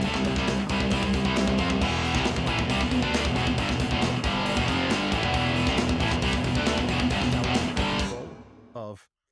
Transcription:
<<
  \new Staff \with { instrumentName = "Distorted electric guitar" } { \clef bass \time 4/4 \key e \phrygian \tempo 4 = 136 <d a>16 <c g>16 <c g>16 <c g>16 <c g>16 r16 <c g>16 <c g>16 <c g>16 <c g>16 <c g>16 <c g>16 <c g>16 <c g>16 <f c'>16 <c g>16 | <e, b, e>8. <c g>16 <e, b,>16 <e, b,>16 <a, e>16 <e, b,>16 <c g>16 <e, b,>16 <e, b,>16 <d a d'>8 <e, b,>16 <e, b,>16 <e, b,>16 | <g, d>16 <e, b,>16 <e, b,>16 <e, b,>16 <e, b,>16 r16 <g, d g>8. <e, b,>16 <f, c f>8 <g, d g>8 <a, e>16 <e, b,>16 | <e, b, e>8. <c g>16 <e, b,>16 <e, b,>16 <a, e>16 <e, b,>16 <c g>16 <e, b,>16 <e, b,>16 <d a d'>8 <e, b,>16 <e, b,>16 <e, b,>16 |
<g, d>16 <e, b,>16 <e, b,>16 <e, b,>16 <e, b,>16 r16 <g, d g>8 r2 | }
  \new Staff \with { instrumentName = "Distorted electric guitar" } { \clef bass \time 4/4 \key e \phrygian <d a>16 <c g>16 <c g>16 <c g>16 <c g>16 r16 <c g>16 <c g>16 <c g>16 <c g>16 <c g>16 <c g>16 <c g>16 <c g>16 <f c'>16 <c g>16 | <e, b, e>8. <c g>16 <e, b,>16 <e, b,>16 <a, e>16 <e, b,>16 <c g>16 <e, b,>16 <e, b,>16 <d a d'>8 <e, b,>16 <e, b,>16 <e, b,>16 | <g, d>16 <e, b,>16 <e, b,>16 <e, b,>16 <e, b,>16 r16 <g, d g>8. <e, b,>16 <f, c f>8 <g, d g>8 <a, e>16 <e, b,>16 | <e, b, e>8. <c g>16 <e, b,>16 <e, b,>16 <a, e>16 <e, b,>16 <c g>16 <e, b,>16 <e, b,>16 <d a d'>8 <e, b,>16 <e, b,>16 <e, b,>16 |
<g, d>16 <e, b,>16 <e, b,>16 <e, b,>16 <e, b,>16 r16 <g, d g>8 r2 | }
  \new Staff \with { instrumentName = "Picked electric bass" } { \clef bass \time 4/4 \key e \phrygian d,16 c,16 c,16 c,16 c,16 r16 c,16 c,16 c,16 c,16 c,16 c,16 c,16 c,16 f,16 c,16 | e,,8. c,16 e,,16 e,,16 a,,16 e,,16 c,16 e,,16 e,,16 d,8 e,,16 e,,16 e,,16 | g,,16 e,,16 e,,16 e,,16 e,,16 r16 g,,8. e,,16 f,,8 g,,8 a,,16 e,,16 | e,,8. c,16 e,,16 e,,16 a,,16 e,,16 c,16 e,,16 e,,16 d,8 e,,16 e,,16 e,,16 |
g,,16 e,,16 e,,16 e,,16 e,,16 r16 g,,8 r2 | }
  \new DrumStaff \with { instrumentName = "Drums" } \drummode { \time 4/4 <hho bd>16 <bd sn>16 <hho bd>16 <bd sn>16 <hho sn>8 <hho bd>16 bd16 <hho bd>16 bd16 <hho bd>16 bd16 <hho sn>16 bd16 <hho bd>16 bd16 | <cymc bd>8 hho16 <bd sn>16 <hho sn>16 bd16 <hho bd>16 bd16 <hho bd>16 bd16 <hho bd>16 bd16 <hho sn>16 bd16 <hho bd>16 bd16 | <hho bd>16 <bd sn>16 <hho bd>16 bd16 <hho sn>8 <hho bd>8 hho16 bd16 <hho bd>8 <hho sn>8 <hho bd>16 bd16 | <hho bd>8 hho16 <bd sn>16 <hho sn>16 bd16 <hho bd>16 bd16 <hho bd>16 bd16 <hho bd>16 bd16 <hho sn>16 bd16 <hho bd>16 bd16 |
<hho bd>16 <bd sn>16 <hho bd>16 bd16 <hho sn>8 <hho bd>8 <cymc bd>4 r4 | }
>>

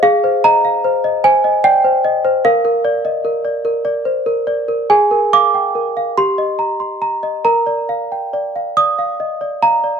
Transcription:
\new Staff \with { instrumentName = "Celesta" } { \time 6/8 \key bes \mixolydian \tempo 4. = 48 << { f''8 bes''4 aes''8 g''4 | f''2~ f''8 r8 | aes''8 d'''4 c'''4. | bes''4. ees'''4 bes''8 | } \\ { aes'16 c''16 ees''16 f''16 c''16 ees''16 c''16 ees''16 d''16 c''16 ees''16 c''16 | bes'16 bes'16 d''16 ees''16 bes'16 d''16 bes'16 d''16 c''16 bes'16 d''16 bes'16 | aes'16 bes'16 f''16 g''16 bes'16 f''16 g'16 ees''16 bes''16 c'''16 bes''16 ees''16 | bes'16 d''16 f''16 g''16 d''16 f''16 d''16 f''16 ees''16 d''16 f''16 d''16 | } >> }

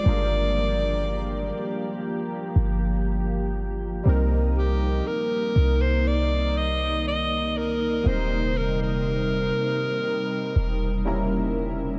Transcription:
<<
  \new Staff \with { instrumentName = "Alto saxophone" } { \time 4/4 \key c \minor \tempo 4 = 60 d''4.~ d''16 r2 r16 | r8 g'8 bes'8. c''16 d''8 ees''8 ees''8 bes'8 | c''8 bes'16 bes'2~ bes'8. r8 | }
  \new Staff \with { instrumentName = "Synth keys" } { \time 4/4 \key c \minor <g bes d' f' bes'>1 | <g bes c' ees' bes'>1 | <fis g bes c' ees' bes'>2. <g bes cis' e' bes'>4 | }
  \new Staff \with { instrumentName = "Ambient pad" } { \time 4/4 \key c \minor << { <f g'>1 | <ees ees'>1 | <c ees'>2. <cis e'>4 | } \\ { bes1 | bes1 | g1 | } >> }
  \new Staff \with { instrumentName = "808-style bass" } { \clef bass \time 4/4 \key c \minor g,,4. r4 g,,4. | c,4 r8 c,2~ c,8 | ees,,4. r4 e,,4. | }
>>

